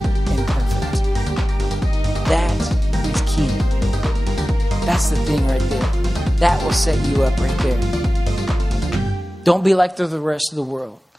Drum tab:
RD |--x---x---x---x-|--x---x---x---x-|--x---x---x---x-|--x---x---x---x-|
HH |xxoxxxoxxxoxxxox|xxoxxxoxxxoxxxox|xxoxxxoxxxoxxxox|xxoxxxoxxxoxxxox|
TB |xx-xxx-xxx-xxx-x|xx-xxx-xxx-xxx-x|xx-xxx-xxx-xxx-x|xx-xxx-xxx-xxx-x|
CP |----x-------x---|----x-------x---|----x-------x---|----x-------x---|
SD |----------------|----------------|----------------|----------------|
T2 |-------o--------|-------o--o---o-|-------o--------|-------o--o---o-|
FT |----------------|----------------|----------------|----------------|
BD |o-o-o---o---o---|o---o---o---o---|o-o-o---o---o---|o---o---o---o---|

RD |--x---x---x---x-|----------------|
HH |xxoxxxoxxxooxxox|----------------|
TB |xx-xxx-xxx-xxx-x|----------------|
CP |---xx-------x---|----------------|
SD |----------------|o---------------|
T2 |---o---o--------|----------------|
FT |----------------|o---------------|
BD |o-o-o---o---o---|----------------|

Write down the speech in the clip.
and perfect. That is key. That's the thing right there. That will set you up right there. Don't be like the rest of the world.